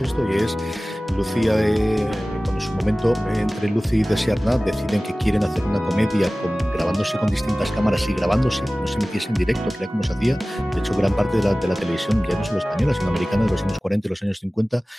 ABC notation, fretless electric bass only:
X:1
M:4/4
L:1/16
Q:"Swing 16ths" 1/4=87
K:E
V:1 name="Fretless electric bass" clef=bass
E,,4 z2 F,,2 E,,2 z C,, ^A,,, A,,, G,,,2 | A,,,4 z2 A,,,2 B,,,2 z C,, z2 D,,2 | E,,3 z4 D,, z2 C,,2 G,,, ^B,,, B,,,2 | C,,4 z3 A,,, z2 B,,,2 z C,, ^A,,,2 |
B,,,3 z4 A,,, z2 G,,,2 z F,,, G,,,2 |]